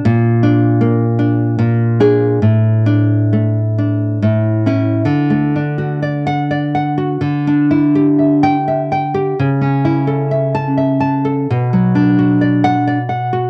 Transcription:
\new Staff \with { instrumentName = "Nylon-string guitar" } { \time 3/4 \key d \major \tempo 4 = 83 << { r8 d'4 r4 aes'8 | r8 d'4 r4 e'8 | r4 \tuplet 3/2 { r4 fis''8 } r4 | r4 \tuplet 3/2 { r4 g''8 } r4 |
r4 \tuplet 3/2 { r4 a''8 } r4 | r4 \tuplet 3/2 { r4 fis''8 } r4 | } \\ { bes,4 bes8 d'8 bes,8 d'8 | a,4 a8 d'8 a,8 cis'8 | \tuplet 3/2 { d8 a8 d'8 fis'8 d''4 d''8 fis''8 fis'8 } | \tuplet 3/2 { d8 d'8 e'8 g'8 e''4 e''8 g''8 g'8 } |
\tuplet 3/2 { cis8 cis'8 e'8 a'8 e''4 e''8 a''8 a'8 } | \tuplet 3/2 { b,8 fis8 d'8 fis'8 d''4 d''8 fis''8 fis'8 } | } >> }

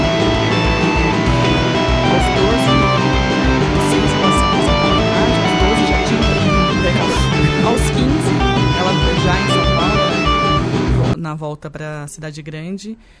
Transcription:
<<
  \new Staff \with { instrumentName = "Lead electric guitar" } { \time 4/4 \key g \major \tempo 4 = 194 e''4. a''2 r8 | r8 b'4 e''4 g''8 fis''8 e''8 | e''8 d''4 c''2 r8 | r8 b'4 d''4 g''16 e''16 d''8. d''16 |
e''8 e''4 fis''2 r8 | e''8 d''4 c''4 b'8 c''8 a'8~ | a'4. r4. g'8 b'8~ | b'8 b'4 c''4 d''8 d''8 e''8 |
d''8 e''8 d''4 r2 | }
  \new Staff \with { instrumentName = "Distorted electric guitar" } { \clef bass \time 4/4 \key g \major <a, e a>4 <a, e a>8 <a, e a>8 <a, e a>4 <a, e a>8 <a, e a>8 | <e, b, e>4 <e, b, e>8 <e, b, e>8 <e, b, e>4 <e, b, e>8 <c g c'>8 | <c g c'>4 <c g c'>8 <c g c'>8 <c g c'>4 <c g c'>8 <g, d g>8 | <g, d g>4 <g, d g>8 <g, d g>8 <g, d g>4 <g, d g>8 <g, d g>8 |
<a, e a>4 <a, e a>8 <a, e a>8 <d a d'>4 <d a d'>8 <d a d'>8 | r1 | r1 | r1 |
r1 | }
  \new Staff \with { instrumentName = "Distorted electric guitar" } { \clef bass \time 4/4 \key g \major <a, e a>4 <a, e a>8 <a, e a>8 <a, e a>4 <a, e a>8 <a, e a>8 | <e, b, e>4 <e, b, e>8 <e, b, e>8 <e, b, e>4 <e, b, e>8 <c g c'>8 | <c g c'>4 <c g c'>8 <c g c'>8 <c g c'>4 <c g c'>8 <g, d g>8 | <g, d g>4 <g, d g>8 <g, d g>8 <g, d g>4 <g, d g>8 <g, d g>8 |
<a, e a>4 <a, e a>8 <a, e a>8 <d a d'>4 <d a d'>8 <d a d'>8 | r1 | r1 | r1 |
r1 | }
  \new Staff \with { instrumentName = "Distorted electric guitar" } { \clef bass \time 4/4 \key g \major <a, e a>4 <a, e a>8 <a, e a>8 <a, e a>4 <a, e a>8 <a, e a>8 | <e, b, e>4 <e, b, e>8 <e, b, e>8 <e, b, e>4 <e, b, e>8 <c g c'>8 | <c g c'>4 <c g c'>8 <c g c'>8 <c g c'>4 <c g c'>8 <g, d g>8 | <g, d g>4 <g, d g>8 <g, d g>8 <g, d g>4 <g, d g>8 <g, d g>8 |
<a, e a>4 <a, e a>8 <a, e a>8 <d a d'>4 <d a d'>8 <d a d'>8 | <g, d g>8 <g, d>8 <g, d g>8 <g, d>8 <c g c'>8 <c g c'>8 <c g>8 <d a d'>8 | <d a d'>8 <d a>8 <d a d'>8 <d a>8 <e, b, e>8 <e, b, e>8 <e, b,>8 <e, b,>8 | <g, d g>8 <g, d>8 <g, d g>8 <g, d>8 <c g c'>8 <c g c'>8 <c g>8 <d a d'>8 |
<d a d'>8 <d a>8 <d a d'>8 <d a>8 <e, b, e>8 <e, b, e>8 <e, b,>8 <e, b,>8 | }
  \new Staff \with { instrumentName = "Picked electric bass" } { \clef bass \time 4/4 \key g \major a,,8 a,,8 a,,8 a,,8 a,,8 a,,8 a,,8 a,,8 | e,,8 e,8 e,,8 e,,8 e,,8 d,8 e,,8 c,8 | c,8 c,8 c,8 c,8 c,8 c,8 c,8 g,,8 | g,,8 g,8 g,,8 g,,8 g,,8 e,,8 g,,8 b,,8 |
a,,8 a,,8 a,,8 a,,8 d,8 d,8 d,8 fis,,8 | g,,8 g,,8 g,,8 d,8 c,8 c,8 c,8 d,8 | d,8 d,8 d,8 d,8 e,,8 e,,8 e,,8 d,8 | g,,8 g,,8 g,,8 b,,8 c,8 c,8 e,8 d,8 |
d,8 d,8 d,8 fis,8 e,,8 e,,8 e,,8 d,8 | }
  \new DrumStaff \with { instrumentName = "Drums" } \drummode { \time 4/4 <bd cymr>8 sn16 bd16 <bd cymr>8 sn8 <bd cymr>8 sn8 <bd sn>8 sn8 | <cymc bd cymr>8 sn16 bd16 <bd cymr>8 sn8 <bd cymr>8 sn8 <bd cymr>8 sn16 bd16 | <bd cymr>8 sn16 bd16 <bd cymr>8 sn8 <bd cymr>8 sn8 <bd cymr>8 sn16 bd16 | <cymc bd>8 sn16 bd16 <bd cymr>8 sn8 <bd cymr>8 sn8 <bd cymr>8 sn16 bd16 |
<bd cymr>8 sn16 bd16 <bd cymr>8 sn8 <bd cymr>8 sn8 <bd sn>8 sn8 | <cymc bd>8 sn8 <hho bd>8 sn16 bd16 <hho bd>8 sn8 <hho bd>8 sn16 bd16 | <hho bd>8 sn8 <hho bd>8 sn16 bd16 <hho bd>8 sn8 <hho bd>8 sn16 bd16 | <hho bd>8 sn8 <hho bd>8 sn16 bd16 <hho bd>8 sn8 <hho bd>8 sn16 bd16 |
<hho bd>8 sn8 <hho bd>8 sn16 bd16 <hho bd>8 sn8 <hho bd>8 sn8 | }
>>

